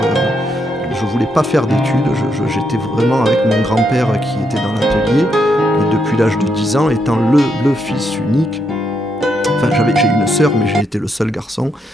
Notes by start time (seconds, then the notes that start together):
Already playing: F2 F3 D#4 G4
0.02 A#4
0.11 C3
0.15 C5
0.90 F3 G4
1.41 D#4
1.68 C3 D#3 A#3 D4 G4
2.45 D#3 G4
2.98 D4 A#4
3.25 G2 C5
3.51 D#5
3.77 F5
4.02 C3
4.52 A#2
4.56 D#5
4.80 G#2 D#3 C4 D#4 G#4 C5
5.07 A#4
5.33 G#4
5.57 D#3 D#4
6.08 D#4
6.33 G#2
7.13 D#3 C4
7.38 D#4
7.63 D#4
7.88 G2 D4
8.68 G3 F4
9.20 D4 B4
9.45 D3 B4
9.71 F5
9.96 F5
10.26 G3 F4
10.75 D4 F5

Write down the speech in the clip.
Euh, je voulais pas faire d'études, j'étais vraiment avec mon grand-père qui était dans l'atelier et depuis l'âge de 10 ans, étant le, le fils unique, enfin j'ai une sœur, mais j'ai été le seul garçon,